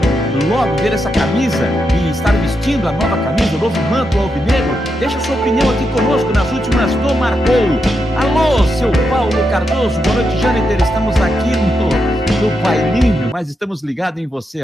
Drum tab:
RD |xxxxxxxxxxxx|xxxxxxxxxxxx|xxxxxxxxxxxx|
SD |---o-----o--|---o-o---o-o|---o-----o--|
BD |o----oo----o|o----oo----o|o----oo----o|